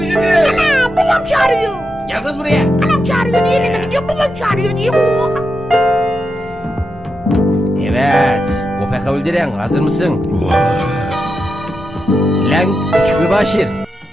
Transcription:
0.00 2.49 C2 soft
0.00 2.48 C3 soft
0.00 2.50 D3 soft
0.00 2.51 E3 soft
0.00 2.49 G3 soft
0.00 2.51 D4 soft
0.00 2.51 E4 soft
0.00 0.17 A4 medium
0.00 2.52 F#5 medium
0.15 2.49 G4 soft
0.15 2.49 A4 soft
0.15 0.95 E5 medium
0.97 1.31 E5 medium
1.39 2.50 E5 soft
1.39 2.31 G5 medium
2.50 7.29 F2 soft
2.50 4.49 C3 soft
2.50 7.30 G3 soft
2.50 7.30 D#4 soft
2.50 3.34 A4 soft
3.33 4.94 A4 medium
3.33 5.68 C5 medium
3.33 4.47 F5 medium
4.50 7.30 C3 soft
4.50 7.30 F3 soft
4.50 7.30 C4 soft
4.50 4.93 G4 soft
4.92 7.28 G4 medium
4.92 5.71 A4 medium
4.92 5.73 D#5 medium
5.71 7.27 A4 medium
5.71 7.28 C5 medium
5.71 6.86 F5 medium
7.26 12.06 G2 soft
7.26 9.68 D3 soft
7.32 12.08 G3 soft
7.32 12.10 B3 soft
7.37 12.10 A4 soft
8.11 10.46 B4 medium
8.11 10.47 D5 medium
8.11 9.26 G5 medium
9.70 12.07 D3 soft
9.70 12.10 E3 soft
9.70 12.11 A3 soft
9.70 12.11 G4 soft
10.51 12.87 B4 medium
10.51 12.87 D5 medium
10.51 11.66 G5 medium
12.08 13.85 G2 soft
12.08 13.85 D3 soft
12.08 13.85 G3 soft
12.08 13.85 B3 soft
12.12 12.93 A4 soft
12.93 13.85 A4 medium
12.93 13.85 B4 medium
12.93 13.85 E5 medium

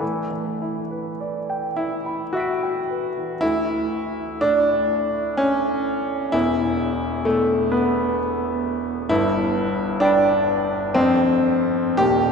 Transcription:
0.00 3.38 A2 soft
0.00 0.29 E3 medium
0.31 0.79 E3 soft
0.62 1.09 E4 soft
0.91 1.38 B4 soft
1.21 1.66 D5 soft
1.50 1.95 G5 soft
1.76 2.33 E4 medium
1.76 2.23 E5 soft
2.06 2.51 B5 soft
2.33 3.42 F#4 medium
2.33 2.79 E5 soft
2.33 3.38 E6 soft
2.37 3.40 B6 soft
2.37 3.41 D7 soft
2.62 3.07 G5 soft
2.91 3.33 B4 soft
3.17 3.42 E3 soft
3.41 6.29 D2 medium
3.41 4.41 E4 loud
4.41 6.34 A2 medium
4.41 5.38 D4 loud
5.37 6.33 C#4 loud
6.32 9.06 E1 medium
6.32 9.06 E2 medium
6.32 7.26 E4 loud
7.25 9.10 B2 medium
7.25 7.72 A3 medium
7.72 8.18 B3 medium
9.09 10.91 G1 medium
9.09 10.92 G2 medium
9.09 10.02 E4 loud
10.00 10.95 D4 loud
10.00 10.91 G5 medium
10.00 10.92 B5 medium
10.00 10.91 A6 soft
10.05 10.93 D7 soft
10.94 11.95 F2 medium
10.94 11.98 C4 loud
10.94 11.94 G5 medium
10.94 11.94 C6 medium
11.97 12.31 D#1 medium
11.97 12.31 D#2 medium
11.97 12.31 G4 loud

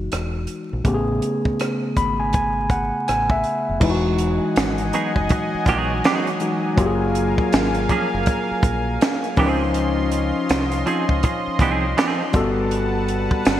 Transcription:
0.00 0.44 E3 medium
0.00 0.44 G#3 medium
0.00 0.45 D#4 medium
0.00 0.46 F#4 medium
0.12 0.45 E1 medium
0.12 cross-stick medium
0.12 closed hi-hat medium
0.47 closed hi-hat medium
0.73 0.85 A#1 medium
0.84 1.19 A1 medium
0.84 3.77 C#3 medium
0.84 3.78 A3 medium
0.84 3.78 B3 medium
0.84 0.95 G4 medium
0.84 kick medium
0.84 closed hi-hat medium
0.94 3.82 G#4 medium
1.22 closed hi-hat medium
1.45 kick medium
1.59 cross-stick loud
1.59 closed hi-hat medium
1.97 2.90 G#1 medium
1.97 2.18 B5 medium
1.97 kick medium
1.97 closed hi-hat medium
2.20 2.33 G#5 medium
2.33 2.68 G#5 medium
2.33 kick medium
2.33 closed hi-hat medium
2.70 3.05 F#5 medium
2.70 kick medium
2.70 closed hi-hat soft
3.08 3.42 A1 medium
3.08 3.29 G#5 medium
3.08 cross-stick medium
3.08 closed hi-hat medium
3.30 3.78 E5 medium
3.30 kick medium
3.44 closed hi-hat soft
3.69 3.81 F1 medium
3.80 4.38 E1 loud
3.80 6.36 E3 medium
3.80 9.33 F#3 medium
3.80 6.37 G#3 medium
3.80 6.37 D#4 medium
3.80 3.91 E4 medium
3.80 6.75 D#5 medium
3.80 6.75 F#5 medium
3.80 6.75 G#5 medium
3.80 kick loud
3.80 crash medium
3.90 6.40 F#4 medium
4.18 closed hi-hat medium
4.56 4.90 G#1 medium
4.56 finger snap medium
4.56 snare loud
4.56 closed hi-hat medium
4.78 closed hi-hat soft
4.93 5.11 F#3 medium
4.93 5.11 B3 medium
4.93 5.11 D#4 medium
4.93 5.12 G#4 medium
4.93 closed hi-hat medium
5.16 5.29 F#1 medium
5.16 kick medium
5.29 muted clean electric guitar stroke soft
5.29 kick loud
5.29 closed hi-hat medium
5.54 muted fingered electric bass stroke soft
5.66 6.00 A#1 medium
5.66 5.92 F#3 medium
5.66 5.92 B3 medium
5.66 5.92 D#4 medium
5.66 5.92 G#4 medium
5.66 kick loud
5.66 closed hi-hat medium
6.04 6.29 F#3 medium
6.04 6.29 B3 medium
6.04 6.29 D#4 medium
6.04 6.29 G#4 medium
6.04 finger snap medium
6.04 snare loud
6.04 closed hi-hat medium
6.27 closed hi-hat soft
6.40 6.78 E3 soft
6.40 6.78 G#3 soft
6.40 6.78 D#4 soft
6.40 6.78 F#4 medium
6.40 closed hi-hat medium
6.76 7.34 F#1 loud
6.76 9.32 F#3 medium
6.76 9.33 A#3 medium
6.76 9.33 F4 medium
6.76 6.87 G4 medium
6.76 9.35 A#4 medium
6.76 9.35 F5 medium
6.76 9.35 G#5 loud
6.76 kick loud
6.76 closed hi-hat medium
6.86 9.37 G#4 medium
7.15 closed hi-hat medium
7.38 kick medium
7.53 7.86 G#1 medium
7.53 finger snap medium
7.53 snare loud
7.53 closed hi-hat medium
7.75 closed hi-hat soft
7.89 8.08 F3 medium
7.89 8.08 A#3 medium
7.89 8.08 C#4 medium
7.89 8.08 G#4 medium
7.89 kick medium
7.89 closed hi-hat medium
8.14 8.26 F#1 medium
8.26 kick medium
8.26 closed hi-hat medium
8.51 muted fingered electric bass stroke soft
8.63 8.97 A#1 medium
8.63 kick loud
8.63 closed hi-hat medium
9.01 finger snap medium
9.01 muted clean electric guitar stroke soft
9.01 snare loud
9.01 closed hi-hat medium
9.24 closed hi-hat soft
9.36 10.31 C#2 medium
9.36 12.29 F3 medium
9.36 9.62 F3 medium
9.36 9.62 C4 medium
9.36 12.30 C#4 medium
9.36 12.30 D#4 medium
9.36 9.63 D#4 medium
9.36 12.30 F4 medium
9.36 9.63 G#4 medium
9.36 9.47 A#4 medium
9.36 12.30 D#5 medium
9.36 12.30 C6 medium
9.36 kick loud
9.36 open hi-hat soft
9.46 12.34 C5 medium
9.74 closed hi-hat medium
10.11 closed hi-hat medium
10.49 10.83 C2 loud
10.49 finger snap medium
10.49 snare loud
10.49 closed hi-hat medium
10.72 closed hi-hat soft
10.86 11.04 F3 medium
10.86 11.04 C4 medium
10.86 11.04 D#4 medium
10.86 11.04 G#4 medium
10.86 closed hi-hat medium
11.09 11.22 C#2 medium
11.09 kick medium
11.23 muted clean electric guitar stroke soft
11.23 kick loud
11.23 closed hi-hat medium
11.47 muted fingered electric bass stroke soft
11.59 11.93 C2 medium
11.59 11.84 F3 medium
11.59 11.85 C4 medium
11.59 11.85 D#4 medium
11.59 11.85 G#4 loud
11.59 kick loud
11.59 closed hi-hat medium
11.97 12.21 F3 medium
11.97 12.21 C4 medium
11.97 12.22 D#4 medium
11.97 12.22 G#4 medium
11.97 finger snap medium
11.97 snare loud
11.97 closed hi-hat medium
12.32 13.27 G1 loud
12.32 13.59 G3 medium
12.32 13.59 B3 medium
12.32 13.59 F#4 medium
12.32 13.59 A4 medium
12.32 13.59 B4 medium
12.32 13.59 F#5 medium
12.32 13.59 A5 medium
12.32 kick loud
12.32 closed hi-hat medium
12.71 closed hi-hat medium
13.09 closed hi-hat medium
13.31 kick medium
13.45 13.59 G1 medium
13.45 finger snap medium
13.45 snare loud
13.45 closed hi-hat medium

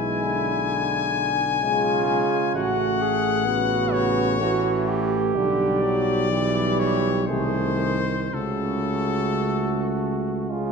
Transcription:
0.00 2.23 B1 medium
0.00 0.25 E3 medium
0.00 1.33 G#3 medium
0.00 1.33 E4 medium
0.00 2.51 G#5 loud
0.23 1.64 D3 medium
1.62 3.21 C#3 loud
1.62 2.05 G#3 loud
1.62 2.57 F4 medium
2.07 2.56 G#3 loud
2.54 5.31 A1 loud
2.54 3.47 A3 medium
2.54 3.03 F#4 loud
2.54 3.94 F#5 loud
3.02 3.48 G#4 medium
3.45 4.43 C#3 loud
3.45 4.42 B3 loud
3.45 4.39 F#4 loud
3.92 5.07 C#5 loud
4.40 5.38 E3 loud
4.40 5.37 A3 medium
4.40 4.90 F#4 loud
4.88 6.31 G4 loud
5.35 7.31 B1 loud
5.35 5.85 D3 loud
5.35 6.29 G3 medium
5.35 6.81 D5 loud
5.83 6.32 F#3 loud
6.30 7.32 E3 loud
6.30 7.30 G3 loud
6.30 7.27 G4 medium
6.79 7.26 C#5 loud
7.27 8.32 C2 loud
7.27 8.34 D#3 medium
7.27 8.03 A3 medium
7.27 8.01 G#4 medium
7.27 8.35 C5 loud
8.32 10.71 C#2 medium
8.32 10.15 C#3 medium
8.32 10.51 A3 medium
8.32 10.51 F#4 medium
8.32 10.50 A4 loud
10.49 10.71 C#3 medium
10.49 10.71 G#3 medium
10.49 10.71 F4 medium

